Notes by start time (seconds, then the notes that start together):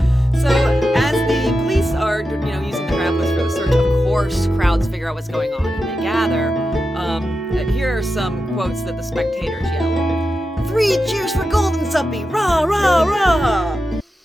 0.00 B1 E2
0.33 E4
0.48 E3 G#4 C5
0.65 G#4 C5
0.82 G#4 C5
0.96 A1 A2 E4 A4
1.12 E4 A4
1.29 A3 E4 A4
1.45 B2 E4
1.75 E2 C#3
1.91 D2 D3
2.25 D4
2.42 C#3
2.71 D3 D5
2.88 E2 E3 E4 G#4 C#5
3.05 C#5
3.19 E4 C#5
3.37 E3 C#5
3.56 C#5
3.66 B1 G#4
3.71 B4
3.85 B1 E2
4.17 E4
4.32 F#1 F#2
4.62 G#1 G#2
4.81 A1 A2 E4
5.29 E3
5.34 C5
5.58 E2 A3
5.64 A4
5.77 E2
5.81 G4
5.98 E4
6.09 A3 E4
6.26 B2
6.56 C#3
6.72 D2 D3 A4
7.05 A3
7.21 F#3 F#4
7.51 A1 F#4
7.68 A1 A2
8.00 A3
8.19 C#3
8.48 B2
8.64 A1 A2 E4
9.12 E3 C5
9.41 E2
9.47 A4
9.61 E2 G4
9.80 E4
9.92 C#4
10.09 E3
10.57 A1 A2 E4
10.88 C#4 C5
11.05 E3 A4
11.23 G4
11.34 E2 C#4
11.41 E4
11.53 E2 E4
11.85 C#4
12.01 B2
12.30 C#3
12.48 D2 D3 A4
12.79 D4
12.83 C5
12.96 A3 A4
13.13 A4
13.25 A1 E4 F#4
13.42 A1 A2 F#4
13.74 D4
13.91 A3 D4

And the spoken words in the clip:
So, as the police are, you know, using the grapplers for the search, of course, crowds figure out what's going on and they gather. Um, uh, here are some quotes that the spectators yelled: Three cheers for Guldensuppe! Rah rah rah!